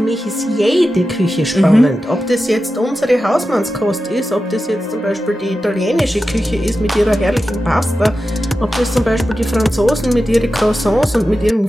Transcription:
Already playing: ambient pad A#3 C#4 C5
2.33 ambient pad F#3 D#4 C#5
4.16 ambient pad C5
5.99 808-style bass A#1, ambient pad A#3 C#4 C5, kick, closed hi-hat, crash
6.22 cross-stick, closed hi-hat
6.30 closed hi-hat
6.37 closed hi-hat
6.45 closed hi-hat
6.68 closed hi-hat
6.91 clap, closed hi-hat
7.13 closed hi-hat
7.37 808-style bass A#1, kick, closed hi-hat
7.42 closed hi-hat
7.48 cross-stick, closed hi-hat
7.54 closed hi-hat
7.71 808-style bass F2
7.82 closed hi-hat
8.05 808-style bass A#1, kick, cross-stick, closed hi-hat
8.28 closed hi-hat
8.36 closed hi-hat
8.43 closed hi-hat
8.51 808-style bass A#1, kick, closed hi-hat
8.74 clap, closed hi-hat
8.86 closed hi-hat
8.97 808-style bass G#1, kick, closed hi-hat
9.20 808-style bass C#2, kick, closed hi-hat
9.31 cross-stick
9.43 closed hi-hat
9.49 closed hi-hat
9.54 closed hi-hat
9.60 closed hi-hat
9.66 808-style bass D#1, ambient pad F#3 D#4 C#5, kick, closed hi-hat
9.89 cross-stick, closed hi-hat
9.96 closed hi-hat
10.04 closed hi-hat
10.11 closed hi-hat
10.34 closed hi-hat
10.57 clap, closed hi-hat
10.80 closed hi-hat
11.03 808-style bass A#1, kick, closed hi-hat
11.09 closed hi-hat
11.14 cross-stick, closed hi-hat
11.20 closed hi-hat

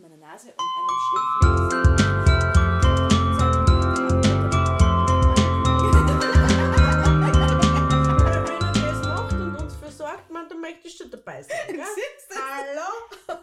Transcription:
0.59 glockenspiel C6
0.89 glockenspiel D6
1.16 glockenspiel E6
1.41 picked electric bass F1, clean electric guitar F3, synth keys C4 E4 G4, glockenspiel F6, kick, closed hi-hat
1.46 synth keys A4
1.57 closed hi-hat
1.70 clean electric guitar C4, glockenspiel G6, closed hi-hat
1.84 picked electric bass F1, kick, closed hi-hat
1.98 picked electric bass G1, clean electric guitar A3, snare, closed hi-hat
2.26 picked electric bass F1, clean electric guitar E4, glockenspiel F6, kick, closed hi-hat
2.41 closed hi-hat
2.55 picked electric bass F2, clean electric guitar A3, glockenspiel D6, kick, closed hi-hat
2.82 picked electric bass F1, clean electric guitar C4, glockenspiel C6, kick, closed hi-hat
2.97 closed hi-hat
3.10 picked electric bass F1, clean electric guitar A3, glockenspiel D6, snare, closed hi-hat
3.39 picked electric bass E1, clean electric guitar C4, glockenspiel E6, closed hi-hat
3.53 closed hi-hat
3.66 picked electric bass F1, clean electric guitar F3, synth keys C4 E4 G4, glockenspiel F6, kick, closed hi-hat
3.71 synth keys C5
3.82 closed hi-hat
3.95 clean electric guitar C4, closed hi-hat
4.09 picked electric bass F1, closed hi-hat
4.23 picked electric bass G1, clean electric guitar A3, snare, closed hi-hat
4.52 picked electric bass F1, clean electric guitar E4, glockenspiel D6, closed hi-hat
4.66 closed hi-hat
4.79 picked electric bass F2, clean electric guitar A3, glockenspiel C6, kick, closed hi-hat
5.07 picked electric bass F1, clean electric guitar C4, glockenspiel C6, closed hi-hat
5.22 kick, closed hi-hat
5.36 picked electric bass F1, clean electric guitar A3, glockenspiel D6, snare, closed hi-hat
5.65 picked electric bass E1, clean electric guitar C4, glockenspiel E6, closed hi-hat
5.79 closed hi-hat
5.91 picked electric bass D#2, clean electric guitar D#3, synth keys C4 D#4 G4, glockenspiel F6, kick, closed hi-hat
5.96 synth keys C5
6.08 closed hi-hat
6.21 clean electric guitar C4, glockenspiel G6, closed hi-hat
6.35 picked electric bass D#2, kick, closed hi-hat
6.48 picked electric bass F2, clean electric guitar G3, snare, closed hi-hat
6.77 picked electric bass D#2, clean electric guitar D#4, glockenspiel F6, kick, closed hi-hat
6.92 closed hi-hat
7.05 picked electric bass D#3, clean electric guitar G3, glockenspiel D6, kick, closed hi-hat
7.33 picked electric bass D#2, clean electric guitar C4, glockenspiel C6, kick, closed hi-hat
7.48 closed hi-hat
7.61 picked electric bass D#2, clean electric guitar G3, glockenspiel D6, snare, closed hi-hat
7.89 picked electric bass D2, clean electric guitar C4, glockenspiel E6, closed hi-hat
8.05 closed hi-hat
8.17 picked electric bass G1, clean electric guitar G2, synth keys D4 F4 A4, kick, closed hi-hat
8.22 synth keys C5
8.33 closed hi-hat
8.46 clean electric guitar D4, closed hi-hat
8.61 picked electric bass G1, glockenspiel F6, closed hi-hat
8.74 picked electric bass A1, clean electric guitar C4, snare, closed hi-hat
8.89 closed hi-hat
9.03 picked electric bass G1, clean electric guitar G4, glockenspiel F6, closed hi-hat
9.16 clean electric guitar A4, closed hi-hat
9.30 picked electric bass G2, clean electric guitar F3, kick, closed hi-hat
9.58 picked electric bass G1, synth keys D4 F4 A4 B4, clean electric guitar D4, kick, closed hi-hat
9.73 kick, closed hi-hat
9.87 picked electric bass G1, clean electric guitar C4, snare, closed hi-hat
10.01 closed hi-hat, high tom
10.15 picked electric bass F#1, clean electric guitar C4, closed hi-hat, mid tom
10.29 clean electric guitar D4, closed hi-hat, floor tom

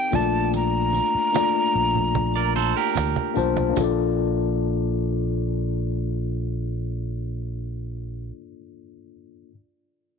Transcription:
Already playing: tine electric piano C4 D#4 G4 A#4 F5, flute G5
0.11 fingered electric bass A#1, tine electric piano A3 A#3 D4 F4 D5, cajon bass, tambourine, high conga
0.15 flute A5
0.53 flute A#5, cajon slap, tambourine, muted conga
0.93 cajon slap, tambourine, muted conga
1.15 muted fingered electric bass stroke
1.33 tine electric piano A3 A#3 D4 F4 D5, cajon slap, tambourine, high conga
1.75 fingered electric bass A#1, cajon slap
1.95 cajon slap, low conga
2.15 cajon bass
2.36 clean electric guitar A#4 D5
2.55 clean electric guitar A4 C5, cajon slap, tambourine, muted conga
2.77 clean electric guitar G4 A#4
2.95 fingered electric bass D2, cajon slap, tambourine, high conga
3.16 cajon bass
3.34 fingered electric bass B1, tine electric piano A#3 D4 F4 C5 A5, cajon slap, tambourine, high conga
3.57 cajon bass
3.69 tine electric piano A#3 D4
3.76 fingered electric bass A#1, tine electric piano F4 A4, cajon bass, tambourine, muted conga
3.84 tine electric piano D5

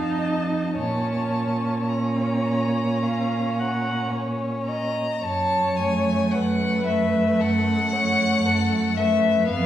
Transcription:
Already playing: cello F2, viola D#4, violin F5 A5
0.22 violin D#5
0.76 cello A#2, viola C#4, violin C#5 A5
1.89 viola C#4, violin C#5 A#5
3.03 violin F5
3.60 violin F#5
4.13 violin C#5
4.66 violin D#5 A#5
5.22 cello F#2, violin C#5 A5
5.77 viola A3, violin G#5
6.32 cello F#2, violin B4 F#5
6.87 viola A3, violin E5
7.40 cello F#2, violin A4 F#5
7.93 viola A3, violin C#5
8.45 cello F#2, violin A4
8.97 viola A3, violin B4 E5
9.49 cello F2, viola B3, violin F5

